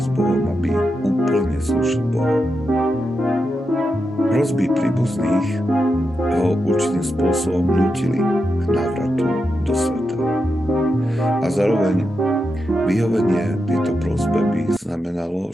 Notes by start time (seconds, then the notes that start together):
Already playing: C3
0.18 G#3 F4 G#4
0.43 F2
0.68 G#3 F4 G#4
0.93 C3
1.18 G#3 F4 G#4
1.43 D#2
1.68 C4 D#4 G4
1.93 A#2
2.18 C4 D#4 A#4
2.43 D#2
2.68 C4 D#4 G4
2.93 A#2
3.18 C4 D#4 F4
3.43 C#3
3.68 C#4 D#4 E4
3.93 G#2
4.18 C#4 D#4 E4
4.43 C#3
4.68 C#4 D#4 E4
4.93 G#2
5.18 C#4 D#4 E4
5.43 G#2
5.68 C4 F4 G#4
5.93 D#2
6.18 C4 F4 G#4
6.43 G#2
6.68 C4 F4 G#4
6.93 D#2
7.18 C4 F4 G#4
7.43 F2
7.68 G#3 F4 G4
7.93 C3
8.18 G#3 F4 G4
8.43 F2
8.68 G#3 F4 G#4
8.93 C3
9.18 G#3 F4 A#4
9.43 D#2
9.68 C4 D#4 G4
9.93 A#2
10.18 C4 D#4 G4
10.43 D#2
10.68 C4 D#4 G4
10.93 A#2
11.18 C4 D#4 G4
11.43 C#3
11.68 C#4 D#4 E4
11.93 G#2
12.18 C#4 D#4 G4
12.43 D#2
12.68 G3 D#4 F4
12.93 A#2
13.18 G3 D#4 F4
13.43 G#2
13.68 G#3 C4 F4
13.93 D#2
14.18 G#3 C4 F4
14.31 G#3 C4 F4
14.43 G#2
14.68 G#3 C4 F4